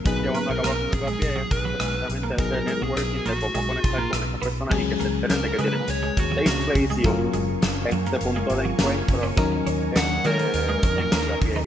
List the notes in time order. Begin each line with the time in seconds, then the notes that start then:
0.04 B1 F#3 B3 D#4 G#4 B4, kick, closed hi-hat
0.20 muted clean electric guitar stroke
0.34 A#3, closed hi-hat
0.49 B1 F#3 A#4
0.63 B1 A#3, cross-stick, closed hi-hat
0.92 A#1 G#4, muted clean electric guitar stroke, kick, closed hi-hat
1.07 G#3, closed hi-hat
1.22 B1, kick, closed hi-hat
1.36 F#3
1.51 B1 B4, muted clean electric guitar stroke, kick, closed hi-hat
1.65 F#3
1.80 B1 G#3, cross-stick, closed hi-hat
1.94 muted clean electric guitar stroke
2.09 B1, closed hi-hat
2.23 A#3
2.37 B1 F#3 B3 D#4 G#4 A#4, kick, closed hi-hat
2.53 muted clean electric guitar stroke
2.67 G#3, closed hi-hat
2.82 B1 F#3 G#4
2.96 B1 G#4, cross-stick, closed hi-hat
3.25 A#1 A#3 F#4, closed hi-hat
3.40 closed hi-hat
3.55 B1 G#3, closed hi-hat
3.83 B1 F4, muted clean electric guitar stroke, kick, closed hi-hat
3.98 A#3
4.13 B1, cross-stick, closed hi-hat
4.42 B1 B3, closed hi-hat
4.70 C#2 F#3 G#3 C#4 G#4 C#5 G#5 C#6, kick, crash
4.86 muted clean electric guitar stroke
5.00 C#2 A#3, closed hi-hat
5.29 C#2 A#4, muted clean electric guitar stroke, snare, closed hi-hat
5.58 C#3 G#3 B4, closed hi-hat
5.73 A#3
5.88 C#2 C#5, closed hi-hat
6.03 G#3
6.17 D#2 F#4, muted clean electric guitar stroke, kick, closed hi-hat
6.32 F#3
6.46 C#2 A#3, snare, closed hi-hat
6.61 muted clean electric guitar stroke, closed hi-hat
6.75 C#2, kick, open hi-hat
6.90 G#3
7.03 F#1 F#3 C#4 F4 A#4 F5, kick, closed hi-hat
7.19 muted clean electric guitar stroke
7.33 F#1 G#3, closed hi-hat
7.62 F#1, muted clean electric guitar stroke, snare, closed hi-hat
7.91 F#2 F#3, closed hi-hat
8.06 A#3, closed hi-hat
8.21 F#1, closed hi-hat
8.36 G#3
8.50 G#1, muted clean electric guitar stroke, closed hi-hat
8.65 F#3
8.79 F#1 A#3, snare, closed hi-hat
9.08 F#1, muted clean electric guitar stroke, kick, open hi-hat
9.23 C#4
9.36 D#2 F#3 C#4 D#4 A#4 D#5, kick, closed hi-hat
9.52 muted clean electric guitar stroke
9.66 D#2 C#4, closed hi-hat
9.96 D#2 F#5, muted clean electric guitar stroke, snare, closed hi-hat
10.24 D#3 G#3 A#4, closed hi-hat
10.39 A#3, closed hi-hat
10.54 D#2, closed hi-hat
10.69 G#3
10.83 F2, muted clean electric guitar stroke, kick, closed hi-hat
10.98 F#3
11.12 D#2 A#3, snare, closed hi-hat
11.27 muted clean electric guitar stroke
11.42 D#2, kick, open hi-hat
11.56 D#4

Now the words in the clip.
llevando a cabo con el BAPI es precisamente ese networking de cómo conectar con esas personas y que se enteren de que tienen un safe place y un este punto de encuentro este, en Urbapié.